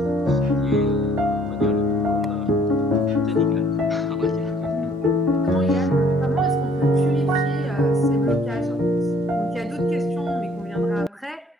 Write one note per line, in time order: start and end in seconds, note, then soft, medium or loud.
0.00 0.20 A#1 medium
0.00 0.25 F2 soft
0.00 0.26 A#4 soft
0.00 0.26 F5 medium
0.00 0.20 D6 soft
0.00 0.21 F6 soft
0.00 0.23 A#6 soft
0.05 0.25 D4 soft
0.26 2.88 C#2 medium
0.26 0.98 C#5 soft
0.50 0.84 C#4 soft
0.72 1.07 G#2 soft
0.72 1.43 G#4 medium
1.18 1.87 F5 medium
1.60 1.95 G#2 soft
1.60 2.30 G#4 soft
2.05 2.73 F5 soft
2.48 2.82 G#2 soft
2.48 2.91 G#4 soft
2.70 2.91 C#4 soft
2.91 5.43 A2 medium
2.91 3.60 C#5 soft
3.15 3.48 C#4 soft
3.35 3.69 E3 soft
3.35 4.02 A4 soft
3.79 4.45 E5 medium
4.22 4.54 E3 soft
4.22 4.88 A4 soft
4.63 5.31 E5 soft
5.04 5.38 E3 medium
5.04 5.47 A4 medium
5.27 5.48 C#4 soft
5.47 8.24 F#2 medium
5.47 6.19 C#5 medium
5.69 6.04 C#4 soft
5.91 6.27 C#3 soft
5.91 6.64 A#4 medium
6.37 7.11 F#5 medium
6.82 7.19 C#3 medium
6.82 7.58 A#4 medium
7.28 8.07 F#5 soft
7.28 8.23 C#6 soft
7.28 8.25 F#6 soft
7.35 8.27 A#6 soft
7.78 8.18 C#3 soft
7.78 8.28 A#4 medium
8.03 8.28 C#4 soft
8.26 11.07 A#2 soft
8.26 9.07 D5 soft
8.54 8.93 D4 soft
8.79 9.18 F3 soft
8.79 9.57 A#4 soft
9.29 10.06 F5 soft
9.78 10.16 F3 soft
9.78 10.55 A#4 soft
10.27 11.02 F5 soft
10.75 11.07 F3 soft
10.75 11.07 A#4 soft
10.97 11.07 D4 soft